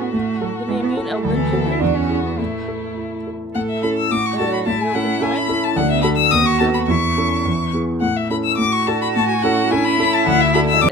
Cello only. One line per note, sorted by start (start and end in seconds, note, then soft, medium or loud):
0.00 0.12 B3 medium
0.13 0.41 A3 medium
0.41 0.49 F#3 medium
0.69 0.74 G#3 medium
0.82 0.90 B3 medium
1.11 1.25 A3 medium
1.24 1.37 F#3 medium
1.37 1.68 E3 medium
1.66 1.81 E4 medium
1.79 1.96 D4 medium
1.95 2.24 C#4 medium
2.24 2.37 B3 medium
2.38 3.24 A3 medium
3.55 4.08 A4 medium
4.13 4.69 F#4 medium
4.67 5.76 E4 medium
5.76 6.31 D4 medium
6.32 6.91 F#4 medium
6.90 7.75 E4 medium
8.59 9.72 F#4 medium
9.70 10.82 E4 loud
10.82 10.89 D4 medium